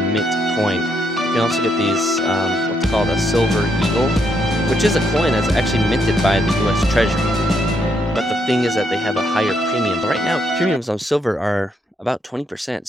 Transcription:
0.00 0.51 E3 soft
0.00 2.80 E3 medium
0.00 1.17 B3 medium
0.00 2.80 B3 medium
0.00 1.51 E4 soft
0.00 2.80 F#4 medium
0.18 1.85 B2 medium
0.18 1.20 F#5 medium
0.52 0.85 E3 medium
0.86 1.85 E3 medium
1.17 2.17 B3 soft
1.17 1.51 D5 medium
1.52 2.51 E4 medium
1.52 2.20 E5 medium
1.86 3.17 E3 medium
2.18 2.84 B3 medium
2.18 2.64 F#5 medium
2.52 4.17 E4 medium
2.83 5.46 A1 medium
2.83 4.50 A2 medium
2.83 8.12 G3 medium
2.83 8.11 C4 medium
2.83 8.12 A4 medium
2.83 3.79 G5 medium
2.83 kick medium
2.83 snare medium
3.17 3.50 E3 medium
3.34 snare soft
3.50 4.50 E3 medium
3.50 snare medium
3.83 4.83 G3 medium
3.83 4.14 E5 medium
3.83 snare medium
4.16 5.16 C4 medium
4.16 5.13 G5 medium
4.16 kick medium
4.16 snare medium
4.50 5.82 E3 medium
4.50 snare soft
4.67 snare soft
4.83 6.48 G3 medium
4.83 snare medium
5.00 snare soft
5.16 6.81 C4 medium
5.16 5.47 E5 medium
5.49 8.12 A1 medium
5.49 7.16 A2 medium
5.49 6.52 G5 medium
5.49 kick medium
5.49 snare medium
5.83 6.15 E3 medium
5.99 snare soft
6.16 7.15 E3 medium
6.16 snare medium
6.49 7.47 G3 medium
6.49 6.80 D5 medium
6.49 snare medium
6.82 7.80 C4 medium
6.82 7.79 E5 medium
6.82 kick medium
6.82 snare medium
7.16 8.16 E3 medium
7.16 snare soft
7.33 snare soft
7.48 8.15 G3 medium
7.48 snare medium
7.67 snare soft
7.81 8.15 C4 medium
8.16 9.82 B2 soft
8.16 9.12 F#5 medium
8.49 8.81 E3 soft
8.81 9.82 E3 soft
9.15 10.14 B3 soft
9.15 9.49 D5 medium
9.49 10.48 E4 medium
9.49 10.18 E5 medium
9.83 10.77 E3 soft
10.15 10.77 B3 medium
10.15 10.63 F#5 medium
10.49 10.77 E4 medium

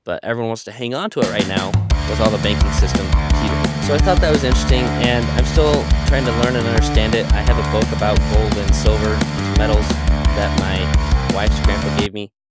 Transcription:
1.22 snare medium
1.40 snare medium
1.57 snare medium
1.74 mid tom loud
1.90 2.22 D2 loud
1.90 kick loud
1.90 crash medium
2.08 crash medium
2.25 2.42 D2 medium
2.25 snare loud
2.25 crash medium
2.43 2.59 D2 medium
2.43 crash medium
2.60 2.76 D2 medium
2.60 kick loud
2.60 crash medium
2.78 2.94 C2 loud
2.78 kick medium
2.78 crash medium
2.95 3.11 D2 medium
2.95 snare loud
2.95 crash medium
3.12 3.28 D2 medium
3.12 kick medium
3.12 crash medium
3.30 3.46 D2 loud
3.30 kick loud
3.30 crash medium
3.47 3.64 D2 medium
3.47 crash medium
3.64 3.81 D2 medium
3.64 snare loud
3.64 crash medium
3.82 3.99 G2 medium
3.82 crash medium
3.98 4.15 D3 medium
3.98 kick loud
3.98 crash medium
4.17 4.33 D2 loud
4.17 kick loud
4.17 crash medium
4.34 4.51 D2 medium
4.34 snare loud
4.34 crash medium
4.51 4.67 D2 loud
4.51 kick medium
4.51 crash medium
4.69 5.01 D2 loud
4.69 kick loud
4.69 crash medium
4.87 crash medium
5.03 5.20 D2 medium
5.03 snare loud
5.03 crash medium
5.20 5.36 D2 medium
5.20 crash medium
5.39 5.54 D2 loud
5.39 kick loud
5.39 crash medium
5.56 5.72 C2 medium
5.56 kick medium
5.56 crash medium
5.65 snare soft
5.73 5.89 D2 medium
5.73 snare loud
5.73 crash medium
5.90 6.06 D2 medium
5.90 kick medium
5.90 crash medium
6.07 6.23 D2 loud
6.07 kick loud
6.07 crash medium
6.24 6.41 D2 loud
6.24 crash medium
6.43 6.59 D2 medium
6.43 snare loud
6.43 crash medium
6.59 6.75 G2 medium
6.59 crash medium
6.77 6.93 D3 loud
6.77 kick loud
6.77 crash medium
6.95 7.11 D2 medium
6.95 kick medium
6.95 crash medium
7.12 7.28 D2 medium
7.12 snare loud
7.12 crash medium
7.30 7.46 D2 medium
7.30 kick medium
7.30 crash medium
7.46 7.79 D2 medium
7.46 kick loud
7.46 crash medium
7.64 crash medium
7.82 7.98 D2 medium
7.82 snare loud
7.82 crash medium
7.99 8.16 D2 medium
7.99 crash medium
8.16 8.32 D2 medium
8.16 kick loud
8.16 crash medium
8.34 8.50 C2 medium
8.34 kick medium
8.34 crash medium
8.51 8.67 D2 medium
8.51 snare loud
8.51 crash medium
8.68 8.84 D2 medium
8.68 kick loud
8.68 crash medium
8.86 9.02 D2 medium
8.86 kick loud
8.86 crash loud
9.03 9.19 D2 medium
9.03 crash medium
9.21 9.37 D2 medium
9.21 snare loud
9.21 crash medium
9.37 9.54 G2 medium
9.37 crash medium
9.56 9.72 D3 medium
9.56 kick loud
9.56 crash medium
9.73 9.88 D2 medium
9.73 kick medium
9.73 crash medium
9.82 snare soft
9.89 10.05 D2 medium
9.89 snare loud
9.89 crash medium
10.07 10.23 D2 medium
10.07 kick medium
10.07 crash medium
10.24 10.56 D2 medium
10.24 kick loud
10.24 crash medium
10.42 crash medium
10.58 10.76 D2 medium
10.58 snare loud
10.58 crash medium
10.76 10.93 D2 medium
10.76 crash medium
10.94 11.10 D2 loud
10.94 kick loud
10.94 crash medium
11.11 11.28 C2 loud
11.11 kick medium
11.11 crash medium
11.29 11.45 D2 medium
11.29 snare loud
11.29 crash medium
11.46 11.62 D2 medium
11.46 kick medium
11.46 crash medium
11.64 11.80 D2 loud
11.64 kick loud
11.64 crash medium
11.82 11.98 D2 medium
11.82 crash medium
11.99 12.06 D2 medium
11.99 snare loud
11.99 crash medium

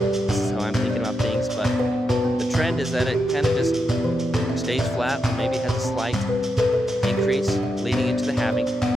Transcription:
0.00 0.15 G3 medium
0.00 0.30 G4 medium
0.00 0.45 A4 medium
0.00 0.15 B4 medium
0.00 0.30 D5 medium
0.00 0.45 D5 medium
0.13 shekere medium
0.29 0.60 D4 medium
0.29 0.75 G4 medium
0.29 0.75 F#5 medium
0.29 clap soft
0.29 shekere medium
0.44 0.74 G3 medium
0.44 0.90 E5 medium
0.60 shekere soft
0.74 1.05 B3 medium
0.74 1.05 C5 medium
0.74 clap medium
0.74 shekere medium
0.90 1.20 B3 medium
0.90 1.19 D5 medium
1.04 shekere medium
1.19 1.64 C5 medium
1.19 1.50 D5 medium
1.19 clap soft
1.19 shekere medium
1.34 1.78 C5 medium
1.34 1.48 D5 medium
1.49 1.94 D5 medium
1.49 clap soft
1.49 shekere medium
1.65 1.95 B3 medium
1.65 clap medium
1.65 shekere medium
1.79 2.09 B4 medium
1.79 2.25 C5 medium
1.79 2.25 F#5 medium
2.09 2.39 F#4 medium
2.09 2.54 B4 medium
2.09 2.54 A5 medium
2.09 clap soft
2.09 shekere medium
2.24 2.54 B3 medium
2.24 2.69 G5 medium
2.39 shekere medium
2.54 2.84 E3 medium
2.54 2.84 E5 medium
2.54 clap medium
2.54 shekere medium
2.69 2.99 E3 medium
2.69 2.98 G4 medium
2.85 shekere medium
2.99 3.44 F#4 medium
2.99 3.29 G4 medium
2.99 clap soft
2.99 shekere medium
3.14 3.58 F#4 medium
3.14 3.28 G4 medium
3.29 3.74 G4 medium
3.29 clap soft
3.29 shekere medium
3.43 3.74 E3 medium
3.43 3.89 B4 medium
3.43 clap medium
3.43 shekere medium
3.59 3.89 E4 medium
3.59 4.04 F#4 medium
3.74 shekere medium
3.89 4.19 B3 medium
3.89 4.34 E4 medium
3.89 4.34 D5 medium
3.89 clap soft
3.89 shekere medium
4.04 4.34 E3 medium
4.04 4.49 C5 medium
4.19 shekere medium
4.34 4.64 C4 medium
4.34 4.64 A4 medium
4.34 clap medium
4.34 shekere medium
4.49 4.79 C4 medium
4.49 4.78 E5 medium
4.64 clap soft
4.64 shekere medium
4.78 5.24 D5 medium
4.78 5.09 E5 medium
4.78 clap soft
4.78 shekere medium
4.94 5.39 D5 medium
4.94 5.08 E5 medium
5.09 5.54 E5 medium
5.09 shekere medium
5.24 5.54 C4 medium
5.24 5.69 G5 medium
5.24 clap medium
5.24 shekere medium
5.39 5.69 C5 medium
5.39 5.84 D5 medium
5.39 5.84 G5 medium
5.53 clap soft
5.53 shekere medium
5.69 5.99 G4 medium
5.69 6.14 C5 medium
5.69 6.14 B5 medium
5.69 clap soft
5.69 shekere medium
5.84 6.14 C4 medium
5.84 6.29 A5 medium
5.84 clap soft
5.98 shekere medium
6.13 6.44 G3 medium
6.13 clap medium
6.13 shekere medium
6.28 6.58 G3 medium
6.28 6.58 B4 medium
6.43 shekere medium
6.57 7.03 A4 medium
6.57 6.88 B4 medium
6.57 clap soft
6.57 shekere medium
6.73 7.17 A4 medium
6.73 6.86 B4 medium
6.88 7.33 B4 medium
6.88 clap soft
6.88 shekere medium
7.03 7.33 G3 medium
7.03 7.48 D5 medium
7.03 clap medium
7.03 shekere medium
7.17 7.48 G4 medium
7.17 7.63 A4 medium
7.17 7.62 D5 medium
7.32 shekere soft
7.48 7.78 D4 medium
7.48 7.93 G4 medium
7.48 7.93 F#5 medium
7.48 clap soft
7.48 shekere medium
7.63 7.93 G3 medium
7.63 8.08 E5 medium
7.77 shekere soft
7.92 8.23 B3 medium
7.92 8.23 C5 medium
7.92 clap medium
7.92 shekere medium
8.08 8.38 B3 medium
8.08 8.37 D5 medium
8.22 shekere soft
8.37 8.83 C5 medium
8.37 8.68 D5 medium
8.37 clap soft
8.37 shekere medium
8.52 8.95 C5 medium
8.52 8.82 D5 medium
8.67 clap soft
8.67 shekere soft
8.82 8.95 B3 medium
8.82 8.95 F#5 medium
8.82 clap medium
8.82 shekere medium

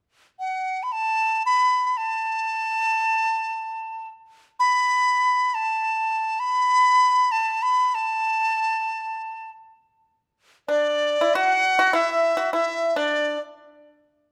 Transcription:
0.39 0.85 F#5 medium
0.83 0.94 B5 medium
0.92 1.45 A5 medium
1.46 1.87 B5 medium
1.87 1.99 B5 soft
1.97 4.09 A5 medium
4.60 5.56 B5 medium
5.54 6.41 A5 medium
6.40 7.33 B5 medium
7.32 7.64 A5 medium
7.62 7.96 B5 medium
7.95 9.51 A5 medium
10.68 11.17 D4 medium
10.68 11.36 D5 medium
11.21 11.35 E4 soft
11.35 11.76 F#4 medium
11.35 11.97 F#5 medium
11.79 11.93 F#4 medium
11.93 12.34 E4 medium
11.93 12.53 E5 medium
12.37 12.51 F#4 medium
12.53 12.93 E4 medium
12.53 12.99 E5 medium
12.96 13.36 D4 medium
12.96 13.40 D5 medium

